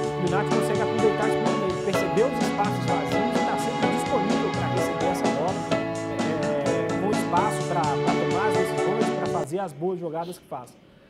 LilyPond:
<<
  \new Staff \with { instrumentName = "Grand piano" } { \time 4/4 \key d \lydian \tempo 4 = 127 <d' fis' a' fis''>8. r16 <d' fis' a' d''>4 <d' fis' a' fis''>8 <d' fis' a' fis''>8 <d' fis' a' cis''>4 | <cis' gis' b' e''>4 <cis' gis' b' fis''>4 <cis' gis' b' fis''>8 <cis' gis' b' e''>8 <cis' gis' b' e''>4 | <cis' gis' b' fis''>4 <cis' gis' b' cis''>4 <cis' gis' b' e''>8 <cis' gis' b' fis''>8 <cis' gis' b' e''>4 | <cis' e' a' e''>4 <cis' e' a' e''>4 <cis' e' a' b'>8 <cis' e' a' e''>8 <cis' e' a' e''>8 <d' fis' a' fis''>8~ |
<d' fis' a' fis''>8. r16 <d' fis' a' fis''>4 <d' fis' a' e''>8 <d' fis' a' fis''>8 <d' fis' a' fis''>4 | }
  \new Staff \with { instrumentName = "Grand piano" } { \clef bass \time 4/4 \key d \lydian d4 r2. | e4. r2 r8 | e4. r2 r8 | a,4. r2 d8~ |
d4 r2. | }
  \new Staff \with { instrumentName = "String section" } { \time 4/4 \key d \lydian << { <d' fis' a'>1 | <b cis' gis'>1~ | <b cis' gis'>1 | a2.~ a8 <d' fis' a'>8~ |
<d' fis' a'>1 | } \\ { d1 | e1~ | e1~ | e2.~ e8 d8~ |
d1 | } >> }
  \new Staff \with { instrumentName = "Fingered electric bass" } { \clef bass \time 4/4 \key d \lydian d,4. a,,8 d,4. d,8 | e,4. b,,8 e,4. d,8 | e,4. b,,8 e,4. gis,,8 | a,,4. e,8 a,,4. d,8 |
d,4. a,,8 d,4. d,8 | }
  \new DrumStaff \with { instrumentName = "Drums" } \drummode { \time 4/4 hh8 <hh bd>8 <hh sn>8 <hh bd>8 <hh bd>8 hh8 <hh sn>8 <hho bd>8 | <hh bd>8 hh8 <hh sn>8 <hh bd>8 <hh bd>8 <hh bd>8 <hh sn>8 <hho sn>8 | <hh bd>8 <hh bd>8 <hh sn>8 <hh bd>8 <hh bd>8 <hh bd>8 <hh sn>8 <hho bd sn>8 | <hh bd>8 hh8 <hh sn>8 <hh bd>8 <hh bd>8 <hh bd>8 <hh sn>8 <hho bd>8 |
hh8 <hh bd>8 <hh sn>8 <hh bd>8 <hh bd>8 hh8 <hh sn>8 <hho bd>8 | }
>>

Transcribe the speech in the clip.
E o Nath consegue aproveitar isso muito bem, de perceber os espaços vazios e estar tá sempre disponível para receber essa bola, é, é, com espaço para tomar as decisões, para fazer as boas jogadas que faz.